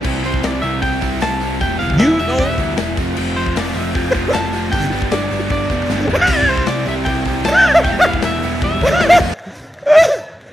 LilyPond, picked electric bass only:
\new Staff \with { instrumentName = "Picked electric bass" } { \clef bass \time 4/4 \key c \major \tempo 4 = 154 c,4 c,8 c,8 c,8 c,8 c,4 | e,,8 e,,8 e,,8 e,,8 e,,8 d,8 e,,8 f,,8 | f,,4 f,,8 f,,8 f,,8 f,,8 f,,4 | g,,8 g,,8 g,,8 g,,8 g,,8 f,,8 g,,8 g,,8 |
c,4 c,8 c,8 c,8 c,8 c,4 | e,,8 e,,8 e,,8 e,,8 e,,8 d,8 g,,8 f,,8 | }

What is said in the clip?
You don't.